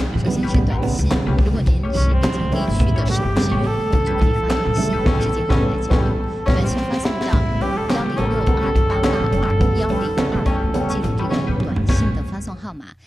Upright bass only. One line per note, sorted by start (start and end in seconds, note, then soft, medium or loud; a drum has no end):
0.15 0.25 A2 medium
0.43 0.53 G1 medium
0.55 0.91 A1 loud
0.99 1.09 C#2 loud
1.11 muted upright bass stroke soft
1.27 1.51 C2 medium
1.96 2.19 C2 medium
2.25 muted upright bass stroke medium
2.41 2.51 C#2 medium
2.68 2.78 G1 medium
2.80 3.17 A1 loud
3.24 3.35 G1 medium
3.37 muted upright bass stroke medium
3.52 3.76 A1 medium
3.93 4.06 C#2 loud
4.22 4.35 A2 loud
4.66 4.76 A2 loud
4.94 5.04 G1 medium
5.06 5.26 A1 loud
5.51 5.69 A1 medium
5.91 6.11 A1 loud
6.48 6.68 A1 loud
7.33 7.56 A1 loud
7.78 muted upright bass stroke soft
8.19 8.42 A1 loud
8.63 muted upright bass stroke medium
8.76 8.89 G1 medium
9.19 9.30 A1 medium
9.32 9.45 F#1 medium
9.48 9.59 G1 medium
9.61 9.74 A1 loud
9.90 10.03 E2 medium
10.18 muted upright bass stroke soft
10.34 10.44 A2 loud
10.63 10.73 E2 medium
10.91 muted upright bass stroke soft
11.04 11.17 A1 loud
11.49 11.59 A2 medium
11.77 11.87 G1 medium
11.89 12.15 A1 medium